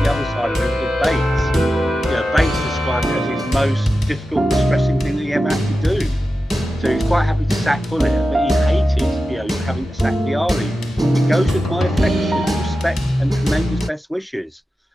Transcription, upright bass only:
0.05 0.53 A1 medium
0.55 1.03 B1 medium
1.04 1.53 C2 medium
1.54 2.02 E2 medium
2.03 2.52 D2 medium
2.53 3.02 D#2 medium
3.02 3.51 A#2 medium
3.52 4.01 G#2 medium
4.02 4.50 D#2 medium
4.51 5.00 C2 medium
5.01 5.49 A#1 medium
5.50 5.99 G#1 medium
6.00 6.49 F#1 medium
6.50 6.99 E1 medium
7.00 7.48 G#1 medium
7.49 7.98 A#1 medium
7.99 8.48 B1 medium
8.49 8.98 C#2 medium
8.99 9.47 D#2 medium
9.49 9.81 F2 loud
9.81 muted upright bass stroke soft
9.99 10.47 G2 medium
10.48 10.96 A#2 medium
10.97 11.45 C3 medium
11.47 11.95 G2 medium
11.97 12.45 F2 medium
12.47 12.95 D#2 medium
12.96 13.45 C2 medium
13.47 13.90 A#1 loud

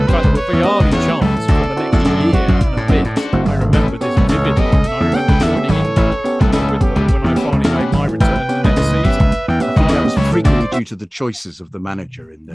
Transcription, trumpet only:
0.08 0.36 C5 loud
0.37 0.63 C#5 loud
0.64 0.90 D#5 medium
0.93 1.23 C#5 loud
1.21 1.92 A4 loud
1.93 2.30 A4 medium
2.34 2.86 F#4 medium
3.74 3.86 A4 medium
4.02 4.28 C#5 medium
4.30 4.61 C#5 medium
4.59 4.89 D#5 loud
4.88 5.17 E5 loud
5.15 5.45 G5 loud
5.43 5.72 E5 loud
5.71 6.41 C#5 loud
6.42 6.84 A4 medium
6.83 7.38 G4 medium
8.21 8.61 G5 loud
8.64 9.06 D#5 loud
9.05 9.48 E5 loud
9.48 9.63 G5 medium
9.62 9.79 E5 medium
9.77 10.18 D#5 loud
10.17 10.32 C#5 medium
10.33 10.38 A4 medium
10.45 10.71 D5 medium
10.73 10.80 E5 loud

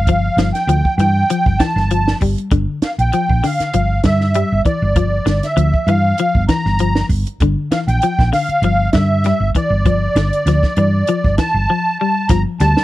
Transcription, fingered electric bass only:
0.00 0.28 G1 medium
0.37 0.50 G1 medium
0.67 0.81 D2 medium
0.85 muted fingered electric bass stroke soft
0.98 1.23 G2 loud
1.46 1.57 G1 medium
1.76 2.12 G1 medium
2.21 2.34 G1 medium
2.51 2.65 G1 medium
2.82 muted fingered electric bass stroke soft
2.98 3.10 A#1 medium
3.29 3.40 A#1 medium
3.60 muted fingered electric bass stroke soft
3.74 3.99 G1 medium
4.04 4.42 G2 medium
4.52 4.63 G1 medium
4.65 muted fingered electric bass stroke soft
4.82 5.18 G1 medium
5.26 5.40 G1 medium
5.57 5.70 D2 medium
5.73 muted fingered electric bass stroke soft
5.87 6.12 G2 loud
6.35 6.46 G1 medium
6.66 7.02 G1 loud
7.09 7.23 G1 loud
7.40 7.54 G1 loud
7.71 muted fingered electric bass stroke soft
7.88 7.99 A#1 medium
8.19 8.30 A#1 medium
8.49 muted fingered electric bass stroke soft
8.62 8.87 G1 medium
8.93 9.32 G2 medium
9.40 9.52 G1 medium
9.55 muted fingered electric bass stroke soft
9.70 10.07 G1 medium
10.15 10.29 G1 medium
10.46 10.60 D2 medium
10.77 11.02 G2 medium
11.24 11.36 G1 medium
11.54 11.66 G1 medium
12.29 12.43 G1 loud
12.60 12.74 D2 medium

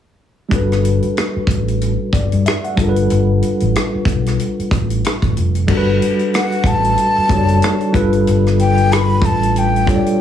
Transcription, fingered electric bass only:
0.52 0.98 G1 medium
1.04 muted fingered electric bass stroke soft
1.36 muted fingered electric bass stroke soft
1.48 1.95 A1 medium
2.14 2.30 G1 medium
2.33 2.45 G2 medium
2.78 3.08 G1 medium
3.11 3.40 G1 medium
3.62 3.74 A1 medium
3.95 muted fingered electric bass stroke soft
4.06 4.36 B1 medium
4.59 muted fingered electric bass stroke soft
4.72 5.01 A1 medium
5.23 5.35 A1 medium
5.38 5.66 F1 medium
5.69 5.98 G1 medium
6.64 6.94 A1 medium
7.17 muted fingered electric bass stroke soft
7.30 7.59 F#1 medium
7.95 8.24 G1 medium
8.28 9.20 G1 medium
9.22 10.01 A1 medium

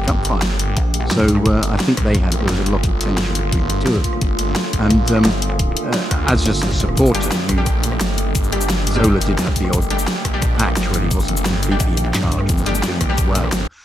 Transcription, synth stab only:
7.14 7.56 G3 medium
7.14 7.56 D4 medium
7.14 7.56 G4 medium
7.58 7.66 G3 medium
7.58 7.66 D4 medium
7.58 7.66 G4 medium
8.52 8.66 G3 medium
8.52 8.66 D4 medium
8.52 8.66 G4 medium
8.96 9.04 G3 medium
8.96 9.04 D4 medium
8.96 9.04 G4 medium
9.90 10.31 G3 medium
9.90 10.31 D4 medium
9.90 10.31 G4 medium
10.33 10.42 G3 medium
10.33 10.42 D4 medium
10.33 10.42 G4 medium
11.71 11.80 G3 medium
11.71 11.80 D4 medium
11.71 11.80 G4 medium
12.66 13.07 G3 medium
12.66 13.07 D4 medium
12.66 13.07 G4 loud
13.09 13.18 G3 medium
13.09 13.18 D4 medium
13.09 13.18 G4 medium

